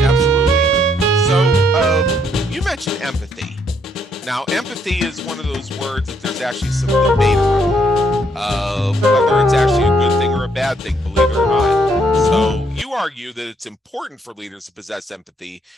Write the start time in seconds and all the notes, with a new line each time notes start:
Already playing: C2
0.09 A#4
0.19 C#2, brush sweep, snare
0.46 D#2 C#5, snare, hi-hat pedal
0.63 snare
0.73 F2, brush sweep, snare
0.99 G#2 G#4, snare, hi-hat pedal
1.25 C3 A4, brush sweep, snare
1.44 A#4
1.52 G2, snare, hi-hat pedal
1.79 F2 C5, brush sweep, snare
2.06 D#2, snare, hi-hat pedal
2.15 C2
2.23 A1, snare
2.33 A#1, snare
2.51 snare
2.61 kick, hi-hat pedal
2.77 snare
2.87 snare
3.04 snare
3.14 kick, hi-hat pedal
3.31 high tom
3.41 floor tom
3.57 floor tom
3.67 kick, hi-hat pedal
3.84 snare
3.95 snare
4.12 snare
4.22 hi-hat pedal
4.48 snare
4.65 snare
4.75 snare, hi-hat pedal
4.91 kick
5.01 high tom
5.18 snare
5.28 snare, hi-hat pedal
5.44 kick
5.54 floor tom
5.70 snare
5.80 snare, hi-hat pedal
5.97 kick
6.08 snare
6.24 snare
6.35 snare, hi-hat pedal
6.51 snare
6.62 C2, brush sweep, kick, crash
6.88 G3, snare, hi-hat pedal
6.92 C5
7.04 G3, snare
7.09 A#4
7.14 G1 F3, brush sweep
7.18 G#4
7.31 D#3 G4, kick, ride
7.42 hi-hat pedal
7.58 D3 F4, snare
7.67 A#1 F3, brush sweep
7.72 G#4
7.96 snare, hi-hat pedal
8.11 A#2, snare
8.22 D#2, brush sweep
8.49 A#1, snare, hi-hat pedal
8.66 snare
8.76 G#1, brush sweep
8.93 snare
9.02 G#3 C5, snare, hi-hat pedal
9.15 G3 A#4, muted upright bass stroke
9.20 snare
9.27 C2 D#3 G#4, brush sweep
9.43 D#3 G4
9.56 snare, hi-hat pedal
9.67 D3 F4
9.73 snare
9.79 F2 F3 G#4, brush sweep
10.09 snare, hi-hat pedal
10.36 A#1, brush sweep
10.62 snare, hi-hat pedal
10.78 muted upright bass stroke, snare
10.88 D#2, brush sweep
11.05 kick
11.16 D2 G3 C5, snare, hi-hat pedal
11.32 G3, snare
11.37 A#4
11.43 A#1 F3 G#4, brush sweep
11.59 D#3 G4, kick, ride
11.70 hi-hat pedal
11.86 D3 F4, snare
11.96 D2 F3 A4, brush sweep
12.13 snare
12.24 snare, hi-hat pedal
12.40 snare
12.50 C#2, brush sweep
12.77 snare, hi-hat pedal